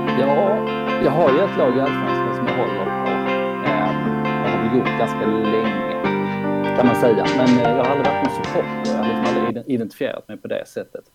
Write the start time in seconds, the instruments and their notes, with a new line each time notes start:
Already playing: fingered electric bass D2, grand piano D3 A3 F4
0.07 clean electric guitar D3 A3 C4 F4 C5, grand piano A3
0.27 clean electric guitar C4 F4 C5
0.47 grand piano A4
0.67 clean electric guitar C4 F4 C5
0.87 clean electric guitar A3 C4 F4 C5, grand piano C5
1.27 fingered electric bass C2, clean electric guitar C3 F3 G3 C4 F4 C5, grand piano C3
1.46 clean electric guitar G3 C4 F4 C5
1.67 grand piano G3
1.86 clean electric guitar G3 C4 F4 C5
2.06 clean electric guitar G3 C4 F4 C5, grand piano F4
2.46 clean electric guitar C3 F3 G3 C4 F4 C5, grand piano G3
2.66 clean electric guitar G3 C4 F4 C5
2.86 grand piano G4
3.06 clean electric guitar G3 C4 F4 C5
3.26 clean electric guitar G3 C4 F4 C5, grand piano C5
3.66 fingered electric bass D2, clean electric guitar D3 A3 C4 F4 C5, grand piano D3
3.86 clean electric guitar C4 F4 C5
4.06 grand piano A3
4.25 clean electric guitar C4 F4 C5
4.45 clean electric guitar A3 C4 F4 C5, grand piano F4
4.85 clean electric guitar D3 A3 C4 F4 C5, grand piano A3
5.04 clean electric guitar C4 F4 C5
5.24 grand piano A4
5.44 clean electric guitar C4 F4 C5
5.64 clean electric guitar A3 C4 F4 C5, grand piano C5
6.04 fingered electric bass G1, grand piano G3, clean electric guitar G3 D4 G4 A#4
6.24 clean electric guitar D4 G4 A#4
6.44 grand piano D4
6.64 clean electric guitar D4 G4 A#4
6.84 clean electric guitar G3 D4 G4 A#4, grand piano G4
7.24 clean electric guitar G3 D4 G4 A#4, grand piano D4, snare
7.44 clean electric guitar D4 G4 A#4, snare
7.64 grand piano A#4 F5, high tom
7.83 clean electric guitar D4 G4 A#4, mid tom
8.04 clean electric guitar G3 D4 G4 A#4, grand piano D5 G5, mid tom
8.25 floor tom
8.44 fingered electric bass D2, clean electric guitar D3 A3 C4 F4 C5, grand piano D3, kick, closed hi-hat
8.63 clean electric guitar C4 F4 C5
8.84 grand piano A3, closed hi-hat
9.03 clean electric guitar C4 F4 C5
9.23 clean electric guitar A3 C4 F4 C5, grand piano F4, cross-stick, closed hi-hat